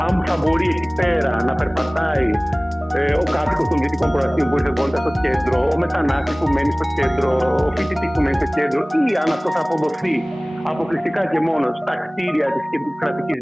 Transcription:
Already playing: D#3 F#3 A#3 D#4 F#4 A#4 F#5 F#6
0.09 D#2, kick, closed hi-hat
0.27 D#5 D#6, finger snap, snare, closed hi-hat
0.33 closed hi-hat
0.38 closed hi-hat
0.42 closed hi-hat
0.46 D#2 A#5 A#6, kick, closed hi-hat
0.53 closed hi-hat
0.59 closed hi-hat
0.65 D#2, closed hi-hat
0.71 closed hi-hat
0.78 closed hi-hat
0.84 closed hi-hat, open hi-hat
0.90 closed hi-hat
0.96 closed hi-hat
1.01 D#2 D#3 F#3 A#3 F#4 A#4 F5 F6, kick, closed hi-hat
1.21 closed hi-hat
1.31 D#5 D#6
1.40 F#5 F#6, closed hi-hat
1.59 D#2, kick, closed hi-hat
1.77 D#5 D#6, finger snap, snare, closed hi-hat
1.88 closed hi-hat
1.96 F5 F6, closed hi-hat
2.15 D#2 F#5 F#6, kick, closed hi-hat
2.34 D#2 G#5 G#6, kick, closed hi-hat
2.40 closed hi-hat
2.46 closed hi-hat
2.53 D#2 F5 F6, kick, closed hi-hat
2.71 closed hi-hat
2.81 D#5 D#6
2.90 F#5 F#6, closed hi-hat
3.09 D#2, kick, closed hi-hat
3.15 closed hi-hat
3.21 closed hi-hat
3.27 D#5 D#6, finger snap, snare, closed hi-hat
3.34 closed hi-hat
3.40 closed hi-hat
3.46 D#3 A#5 A#6, kick, closed hi-hat
3.51 closed hi-hat
3.56 closed hi-hat
3.59 closed hi-hat
3.61 F#5, closed hi-hat
3.65 D#2, closed hi-hat
3.71 closed hi-hat
3.78 closed hi-hat
3.84 closed hi-hat
3.89 closed hi-hat
3.94 closed hi-hat
3.98 D#3 F#3, closed hi-hat
4.02 D#2 A#3 D#4 F#4 A#4 F5 D#6 F6, kick, closed hi-hat
4.21 closed hi-hat
4.32 D#5 D#6
4.39 F#5 F#6, closed hi-hat
4.59 D#2, kick, closed hi-hat
4.77 D#5 D#6, finger snap, snare, closed hi-hat
4.88 closed hi-hat
4.96 F5 A#5 F6, closed hi-hat
5.15 C#2 F#5 F#6, kick, closed hi-hat
5.34 D#2 G#5 G#6, kick, closed hi-hat
5.40 closed hi-hat
5.46 closed hi-hat
5.53 D#2 F5 F6, kick, closed hi-hat
5.71 closed hi-hat
5.82 D#5 D#6
5.90 F#5 F#6, closed hi-hat
6.09 D#2 G#5, kick, closed hi-hat
6.27 D#5 D#6, finger snap, snare, closed hi-hat
6.33 closed hi-hat
6.38 closed hi-hat
6.42 closed hi-hat
6.46 D#2 A#5 A#6, kick, closed hi-hat
6.53 closed hi-hat
6.59 closed hi-hat
6.65 D#2, closed hi-hat
6.71 closed hi-hat
6.78 closed hi-hat
6.84 G#5, closed hi-hat, open hi-hat
6.90 closed hi-hat
6.96 closed hi-hat
7.01 D#2 D#3 F#3 A#3 F#4 A#4 F5 F#5 D#6 F6, kick, closed hi-hat
7.21 closed hi-hat
7.31 D#5 D#6
7.40 F#5 F#6, closed hi-hat
7.59 D#2, kick, closed hi-hat
7.77 D#5 D#6, finger snap, snare, closed hi-hat
7.88 closed hi-hat
7.96 F5 A#5 F6, closed hi-hat
8.15 D#2 F#5 F#6, kick, closed hi-hat
8.34 D#2 G#5 G#6, kick, closed hi-hat
8.40 closed hi-hat
8.46 closed hi-hat
8.53 F5 F6, closed hi-hat
8.71 closed hi-hat
8.81 D#5 D#6
8.90 F#5 F#6, closed hi-hat
9.09 F#5, closed hi-hat
9.15 closed hi-hat
9.21 closed hi-hat
9.27 D#5 D#6, finger snap, snare, closed hi-hat
9.34 closed hi-hat
9.40 closed hi-hat
9.46 A#5 A#6, closed hi-hat
9.51 closed hi-hat
9.56 closed hi-hat
9.59 closed hi-hat
9.61 F#5, closed hi-hat
9.65 closed hi-hat
9.71 closed hi-hat
9.78 closed hi-hat
9.84 closed hi-hat
9.89 closed hi-hat
9.94 closed hi-hat
9.98 D#3 F#3, closed hi-hat
10.02 A#3 F#4 F5 F6, downlifter
10.32 D#5 D#6
10.40 F#5 F#6
10.78 D#5 D#6
10.97 F5 F6
11.16 F#5 F#6
11.34 G#5 G#6
11.53 F5 F6
11.82 D#5 D#6
11.90 F#5 F#6
12.27 D#5 D#6
12.46 A#5 A#6
13.02 D#3 F#3 A#3 F#4 F5 F6, swell

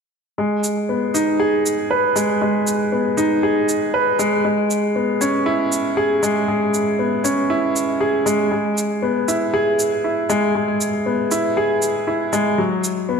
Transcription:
0.38 G#3
0.64 shaker
0.89 B3
1.14 D#4, shaker
1.40 G#4
1.66 shaker
1.91 B4
2.16 G#3, shaker
2.42 G#3
2.67 shaker
2.92 B3
3.17 D#4, shaker
3.43 G#4
3.69 shaker
3.94 B4
4.19 G#3, shaker
4.45 G#3
4.71 shaker
4.96 B3
5.21 C#4, shaker
5.46 E4
5.72 shaker
5.97 G#4
6.23 G#3, shaker
6.48 G#3
6.74 shaker
6.99 B3
7.24 C#4, shaker
7.50 E4
7.76 shaker
8.01 G#4
8.26 G#3, shaker
8.52 G#3
8.78 shaker
9.02 B3
9.28 E4, shaker
9.54 G#4
9.79 shaker
10.04 E4
10.30 G#3, shaker
10.55 G#3
10.81 shaker
11.06 B3
11.31 E4, shaker
11.57 G#4
11.82 shaker
12.07 E4
12.33 G#3, shaker
12.58 F#3
12.84 shaker
13.09 B3

